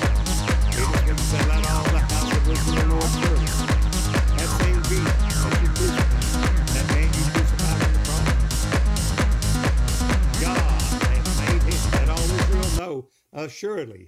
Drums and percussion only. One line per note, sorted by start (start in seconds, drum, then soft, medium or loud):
0.03 kick loud
0.03 clap loud
0.03 closed hi-hat medium
0.15 closed hi-hat soft
0.15 closed hi-hat medium
0.26 snare soft
0.26 closed hi-hat medium
0.26 open hi-hat loud
0.26 ride medium
0.38 closed hi-hat medium
0.49 kick loud
0.49 snare loud
0.49 clap loud
0.49 closed hi-hat medium
0.61 closed hi-hat medium
0.72 open hi-hat medium
0.72 ride medium
0.84 closed hi-hat medium
0.95 kick loud
0.95 clap loud
0.95 closed hi-hat medium
1.07 closed hi-hat medium
1.18 snare soft
1.18 closed hi-hat medium
1.18 open hi-hat loud
1.18 ride medium
1.30 closed hi-hat medium
1.41 kick loud
1.41 snare loud
1.41 clap loud
1.41 closed hi-hat medium
1.53 closed hi-hat medium
1.64 closed hi-hat medium
1.64 open hi-hat loud
1.64 ride medium
1.76 closed hi-hat medium
1.87 kick loud
1.87 clap loud
1.87 closed hi-hat medium
1.99 closed hi-hat medium
2.09 snare soft
2.09 closed hi-hat medium
2.09 open hi-hat loud
2.09 ride medium
2.22 closed hi-hat medium
2.32 kick loud
2.32 snare loud
2.32 clap loud
2.32 closed hi-hat medium
2.45 closed hi-hat medium
2.55 snare medium
2.55 closed hi-hat medium
2.55 open hi-hat medium
2.55 ride medium
2.67 closed hi-hat medium
2.78 kick loud
2.78 clap loud
2.78 closed hi-hat medium
2.90 closed hi-hat medium
3.01 snare soft
3.01 closed hi-hat medium
3.01 open hi-hat loud
3.01 ride medium
3.13 closed hi-hat medium
3.24 kick loud
3.24 snare loud
3.24 clap loud
3.24 closed hi-hat medium
3.36 snare medium
3.36 closed hi-hat medium
3.47 closed hi-hat medium
3.47 open hi-hat loud
3.47 ride medium
3.59 closed hi-hat medium
3.70 kick loud
3.70 clap loud
3.70 closed hi-hat medium
3.82 closed hi-hat medium
3.82 closed hi-hat soft
3.93 snare soft
3.93 closed hi-hat medium
3.93 open hi-hat loud
3.93 ride medium
4.05 closed hi-hat medium
4.15 kick loud
4.15 snare loud
4.15 clap loud
4.15 closed hi-hat medium
4.28 closed hi-hat medium
4.38 open hi-hat loud
4.38 open hi-hat medium
4.38 ride medium
4.51 closed hi-hat medium
4.61 kick loud
4.61 clap loud
4.61 closed hi-hat medium
4.74 closed hi-hat medium
4.84 snare soft
4.84 closed hi-hat medium
4.84 open hi-hat loud
4.84 ride medium
4.97 closed hi-hat medium
5.07 kick loud
5.07 snare loud
5.07 clap loud
5.07 closed hi-hat medium
5.19 closed hi-hat medium
5.30 closed hi-hat medium
5.30 open hi-hat loud
5.30 ride medium
5.42 closed hi-hat medium
5.53 kick loud
5.53 clap loud
5.53 closed hi-hat medium
5.65 closed hi-hat medium
5.76 snare soft
5.76 closed hi-hat medium
5.76 open hi-hat loud
5.76 ride medium
5.88 closed hi-hat medium
5.99 kick loud
5.99 snare loud
5.99 clap loud
5.99 closed hi-hat medium
6.11 closed hi-hat medium
6.22 snare medium
6.22 closed hi-hat medium
6.22 open hi-hat medium
6.22 ride medium
6.34 closed hi-hat medium
6.45 kick loud
6.45 clap loud
6.45 closed hi-hat medium
6.57 closed hi-hat medium
6.67 snare soft
6.67 closed hi-hat medium
6.67 open hi-hat loud
6.67 ride medium
6.80 closed hi-hat medium
6.90 kick loud
6.90 snare loud
6.90 clap loud
6.90 closed hi-hat medium
7.03 snare medium
7.03 closed hi-hat medium
7.13 closed hi-hat medium
7.13 open hi-hat loud
7.13 ride medium
7.25 closed hi-hat medium
7.36 kick loud
7.36 clap loud
7.36 closed hi-hat medium
7.48 closed hi-hat medium
7.48 closed hi-hat soft
7.59 snare soft
7.59 closed hi-hat medium
7.59 open hi-hat loud
7.59 ride medium
7.71 closed hi-hat medium
7.82 kick loud
7.82 snare loud
7.82 clap loud
7.82 closed hi-hat medium
7.94 closed hi-hat medium
8.05 open hi-hat medium
8.05 ride medium
8.17 closed hi-hat medium
8.28 kick loud
8.28 clap loud
8.28 closed hi-hat medium
8.40 closed hi-hat soft
8.51 snare soft
8.51 closed hi-hat medium
8.51 open hi-hat loud
8.51 ride medium
8.63 closed hi-hat medium
8.74 kick loud
8.74 snare loud
8.74 clap loud
8.74 closed hi-hat medium
8.86 closed hi-hat soft
8.96 closed hi-hat medium
8.96 open hi-hat medium
8.96 ride medium
9.09 closed hi-hat soft
9.19 kick loud
9.19 clap loud
9.19 closed hi-hat medium
9.31 closed hi-hat medium
9.42 snare soft
9.42 closed hi-hat medium
9.42 open hi-hat loud
9.42 ride medium
9.54 closed hi-hat medium
9.65 kick loud
9.65 snare loud
9.65 clap loud
9.65 closed hi-hat medium
9.77 closed hi-hat soft
9.88 snare medium
9.88 closed hi-hat medium
9.88 open hi-hat medium
9.88 ride medium
10.00 closed hi-hat medium
10.11 kick loud
10.11 clap loud
10.11 closed hi-hat medium
10.23 closed hi-hat medium
10.34 snare medium
10.34 closed hi-hat medium
10.34 open hi-hat loud
10.34 ride medium
10.46 closed hi-hat soft
10.57 kick loud
10.57 snare loud
10.57 clap loud
10.57 closed hi-hat medium
10.69 snare medium
10.69 closed hi-hat soft
10.80 closed hi-hat medium
10.80 open hi-hat medium
10.80 ride medium
10.92 closed hi-hat soft
11.02 kick loud
11.02 clap loud
11.02 closed hi-hat medium
11.15 closed hi-hat soft
11.15 closed hi-hat medium
11.25 snare soft
11.25 closed hi-hat medium
11.25 open hi-hat loud
11.25 ride medium
11.38 closed hi-hat medium
11.48 kick loud
11.48 snare loud
11.48 clap loud
11.48 closed hi-hat medium
11.61 closed hi-hat medium
11.71 open hi-hat medium
11.71 ride medium
11.84 closed hi-hat medium
11.94 kick loud
11.94 clap loud
11.94 closed hi-hat medium
12.06 closed hi-hat medium
12.17 snare soft
12.17 closed hi-hat medium
12.17 open hi-hat loud
12.17 ride medium
12.29 closed hi-hat soft
12.40 kick loud
12.40 snare loud
12.40 clap loud
12.40 closed hi-hat medium
12.52 closed hi-hat medium
12.63 open hi-hat medium
12.63 ride medium
12.75 closed hi-hat medium